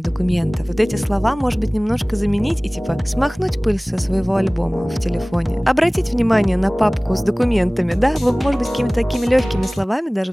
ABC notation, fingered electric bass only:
X:1
M:4/4
L:1/16
Q:1/4=122
K:G#dor
V:1 name="Fingered electric bass" clef=bass
G,,, z G,,, G,,, z3 C,, z G,,, z G,,, z G,,, z G,,, | z2 G,,, G,,, z3 C,, z G,,, z G,,, z G,,, z A,,, | A,,, z A,,, A,,, z3 D,, z A,,, z A,,, z A,,, z A,,, | A,,, z A,,, A,,, z3 D,, z A,,, A,,4- A,, A,,, |
G,,, z G,,, G,,, z3 C,, z G,,, z G,,, z G,,, z G,,, |]